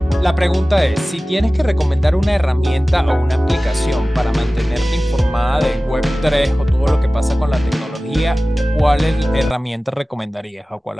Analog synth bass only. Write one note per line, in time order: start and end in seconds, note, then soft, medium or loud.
0.00 0.92 D2 medium
1.39 1.80 C#2 loud
1.81 3.46 D2 loud
3.50 4.73 A1 loud
4.77 5.57 A1 loud
5.62 6.42 E1 loud
6.46 7.69 B1 loud
8.15 8.95 A1 loud
8.99 9.50 A1 medium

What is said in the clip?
la pregunta es, si tienes que recomendar una herramienta o una aplicación para mantenerte informada del Web3 o todo lo que pasa con la tecnología, ¿cuál herramienta recomendarías o cuál